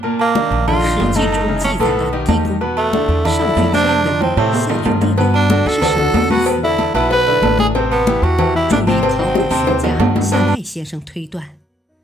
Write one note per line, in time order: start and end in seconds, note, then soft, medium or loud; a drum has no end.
0.03 0.30 A#2 medium
0.03 0.30 A#3 medium
0.03 0.30 A#4 medium
0.03 high conga soft
0.03 low agogo medium
0.19 0.65 A#3 loud
0.19 high conga soft
0.19 low agogo loud
0.35 0.62 D#3 medium
0.35 0.62 D4 medium
0.35 0.62 D#4 medium
0.35 high conga loud
0.35 low timbale medium
0.51 0.96 A#1 medium
0.51 high conga soft
0.51 low agogo medium
0.67 0.81 D3 medium
0.67 0.81 D4 medium
0.67 0.81 D#4 medium
0.67 1.17 F4 loud
0.67 high conga soft
0.67 low conga medium
0.67 low agogo loud
0.84 1.10 D#3 medium
0.84 1.10 D4 medium
0.84 1.10 D#4 medium
0.84 high conga soft
0.99 1.74 F#1 loud
0.99 high conga medium
0.99 low timbale medium
0.99 low agogo medium
1.16 1.42 A2 medium
1.16 1.42 A3 medium
1.16 1.64 D#4 loud
1.16 1.43 A4 loud
1.16 high conga medium
1.16 low agogo medium
1.32 high conga soft
1.32 low agogo loud
1.48 1.74 C#3 medium
1.48 1.74 C#4 medium
1.48 1.75 E4 medium
1.48 high conga soft
1.64 1.71 C#4 medium
1.64 high conga medium
1.64 low timbale medium
1.64 low agogo medium
1.79 2.25 B1 loud
1.79 2.06 A2 loud
1.79 2.07 A3 medium
1.79 2.25 B3 medium
1.79 2.07 A4 medium
1.79 high conga soft
1.79 low agogo loud
1.97 high conga soft
2.13 2.26 D#3 medium
2.13 2.26 D#4 medium
2.13 2.26 G4 medium
2.13 high conga soft
2.13 low agogo medium
2.28 3.03 E2 medium
2.28 2.55 D#3 medium
2.28 2.55 D#4 medium
2.28 2.55 G4 medium
2.28 high conga medium
2.28 low timbale medium
2.28 low agogo loud
2.45 high conga medium
2.61 2.87 B2 medium
2.61 2.87 B3 medium
2.61 2.87 B4 medium
2.61 high conga soft
2.61 low agogo medium
2.77 3.28 A3 loud
2.77 high conga soft
2.77 low agogo loud
2.93 3.19 D3 medium
2.93 3.19 D4 medium
2.93 3.20 E4 medium
2.93 high conga loud
2.93 low timbale medium
3.08 3.53 E2 loud
3.08 high conga soft
3.08 low agogo medium
3.25 3.38 D3 medium
3.25 3.38 D4 medium
3.25 3.38 E4 medium
3.25 3.74 E4 loud
3.25 high conga soft
3.25 low conga medium
3.25 low agogo loud
3.41 3.67 D3 medium
3.41 3.68 D4 medium
3.41 3.68 E4 medium
3.41 high conga soft
3.56 4.31 F2 medium
3.56 high conga medium
3.56 low timbale medium
3.56 low agogo medium
3.73 4.00 C3 loud
3.73 4.00 C4 medium
3.73 4.19 D4 loud
3.73 4.00 C5 medium
3.73 high conga medium
3.73 low agogo medium
3.89 high conga soft
3.89 low agogo loud
4.06 4.32 D#3 medium
4.06 4.32 D#4 medium
4.06 4.32 F4 medium
4.06 high conga soft
4.21 4.37 C4 medium
4.21 high conga medium
4.21 high timbale loud
4.21 low agogo medium
4.37 4.82 A2 loud
4.37 4.64 C3 loud
4.37 4.83 A3 medium
4.37 4.64 C4 medium
4.37 4.64 C5 medium
4.37 high conga soft
4.37 high timbale loud
4.37 low agogo loud
4.53 high conga soft
4.53 low timbale medium
4.69 4.83 D#3 medium
4.69 4.83 D#4 medium
4.69 4.83 F4 medium
4.69 high conga soft
4.69 low timbale medium
4.69 low agogo medium
4.85 5.60 G2 medium
4.85 5.12 D#3 medium
4.85 5.12 D#4 medium
4.85 5.12 F4 medium
4.85 high conga medium
4.85 low timbale loud
4.85 low agogo loud
5.02 high conga medium
5.02 low timbale medium
5.17 5.44 B2 medium
5.17 5.44 B3 medium
5.17 5.44 B4 medium
5.17 cowbell loud
5.17 low agogo medium
5.34 5.69 D4 loud
5.34 high conga soft
5.34 low agogo loud
5.50 5.76 D3 medium
5.50 5.76 D4 medium
5.50 5.77 F#4 medium
5.50 cowbell medium
5.50 high conga loud
5.50 low timbale medium
5.66 6.11 D2 loud
5.66 6.31 A4 loud
5.66 high conga soft
5.66 low agogo medium
5.82 5.95 D3 medium
5.82 5.95 D4 medium
5.82 5.96 F#4 medium
5.82 cowbell loud
5.82 high conga soft
5.82 low conga medium
5.82 low agogo loud
5.98 6.25 D3 medium
5.98 6.25 D4 medium
5.98 6.25 F#4 medium
5.98 high conga soft
5.98 low conga medium
6.14 6.89 E2 medium
6.14 cowbell medium
6.14 high conga medium
6.14 low timbale medium
6.14 low agogo medium
6.30 6.57 B2 medium
6.30 6.57 B3 medium
6.30 6.46 F#4 loud
6.30 6.57 B4 medium
6.30 high conga medium
6.30 low agogo medium
6.46 cowbell loud
6.46 high conga soft
6.46 low agogo loud
6.63 6.89 D3 medium
6.63 6.89 D4 medium
6.63 6.89 E4 medium
6.63 6.93 E4 loud
6.63 high conga soft
6.79 cowbell medium
6.79 high conga medium
6.79 low timbale medium
6.79 low agogo medium
6.94 7.39 B1 loud
6.94 7.21 B2 loud
6.94 7.21 B3 loud
6.94 7.10 E4 medium
6.94 7.21 B4 medium
6.94 cowbell medium
6.94 high conga soft
6.94 low agogo loud
7.11 7.56 B4 loud
7.11 cowbell loud
7.11 high conga soft
7.27 7.40 D3 medium
7.27 7.40 D4 medium
7.27 7.40 E4 medium
7.27 high conga soft
7.27 low agogo medium
7.42 8.17 A1 medium
7.42 7.69 D3 medium
7.42 7.69 D4 medium
7.42 7.70 E4 medium
7.42 cowbell medium
7.42 high conga medium
7.42 low timbale medium
7.42 low agogo loud
7.59 7.67 G#4 loud
7.59 cowbell medium
7.59 high conga medium
7.75 8.01 C3 medium
7.75 8.02 C4 medium
7.75 8.02 C5 medium
7.75 cowbell loud
7.75 high conga soft
7.75 low agogo medium
7.91 8.25 B3 medium
7.91 high conga soft
7.91 low agogo loud
8.07 8.33 E3 medium
8.07 8.33 E4 medium
8.07 8.34 G4 medium
8.07 cowbell medium
8.07 high conga loud
8.07 low timbale medium
8.22 8.67 E2 medium
8.22 8.56 F#4 loud
8.22 high conga soft
8.22 low agogo medium
8.39 8.52 E3 medium
8.39 8.53 E4 medium
8.39 8.53 G4 medium
8.39 cowbell loud
8.39 high conga soft
8.39 low conga medium
8.39 low agogo loud
8.55 8.81 E3 medium
8.55 8.82 E4 medium
8.55 8.71 E4 loud
8.55 8.82 G4 medium
8.55 high conga soft
8.70 9.45 G#1 medium
8.70 8.79 D4 medium
8.70 cowbell medium
8.70 high conga medium
8.70 low timbale medium
8.70 low agogo medium
8.87 9.14 C3 loud
8.87 9.14 C4 loud
8.87 9.96 C4 loud
8.87 9.14 C5 medium
8.87 high conga medium
8.87 low agogo medium
9.03 cowbell loud
9.03 high conga soft
9.03 low agogo loud
9.19 9.46 D#3 medium
9.19 9.46 D#4 medium
9.19 9.46 F#4 medium
9.19 high conga soft
9.35 cowbell medium
9.35 high bongo loud
9.35 high conga medium
9.35 low timbale medium
9.35 low agogo medium
9.51 9.96 D#2 loud
9.51 9.78 C3 loud
9.51 9.78 C4 loud
9.51 9.78 C5 loud
9.51 cowbell medium
9.51 high conga soft
9.51 low agogo loud
9.67 cowbell loud
9.67 low bongo medium
9.67 high conga soft
9.67 high timbale loud
9.83 9.97 D#3 medium
9.83 9.97 D#4 medium
9.83 9.97 F#4 medium
9.83 high conga soft
9.83 low timbale loud
9.83 low agogo medium
9.99 10.56 G2 loud
9.99 10.26 D#3 medium
9.99 10.26 D#4 medium
9.99 10.26 F#4 medium
9.99 cowbell medium
9.99 high conga medium
9.99 low timbale loud
9.99 low agogo loud
10.16 cowbell medium
10.16 low bongo medium
10.16 high conga medium
10.16 low timbale medium
10.32 10.56 B2 medium
10.32 10.56 B3 medium
10.32 10.56 D4 medium
10.32 10.56 B4 medium
10.32 cowbell loud
10.32 high conga soft
10.32 low agogo medium
10.48 high conga soft
10.48 low agogo loud